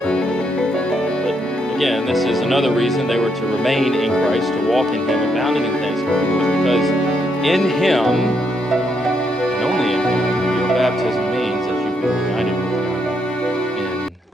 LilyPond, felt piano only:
\new Staff \with { instrumentName = "Felt piano" } { \time 6/8 \key fis \minor \tempo 4. = 60 << { a'8. b'16 cis''16 d''16 r4. | b'4. a'4 gis'8 | a'4. cis''4. | b'4. a'4 r8 |
fis''4 e''8 fis''4 gis''8 | fis''4 e''8 d''4 a'8 | b'4. d''4. | } \\ { fis,8 cis'8 fis'8 cis''8 a'8 cis'8 | fis,8 cis8 fis'8 cis''8 a'8 cis'8 | fis,8 d'8 fis'8 d'8 a'8 d8 | fis,8 fis8 fis'8 fis''8 a'8 d8 |
b,,8 d'8 fis'8 d''8 b'8 d'8 | b,,8 fis,8 fis'4 b'8 d'8 | b,,8 fis,8 fis'4 b'8 d'8 | } >> }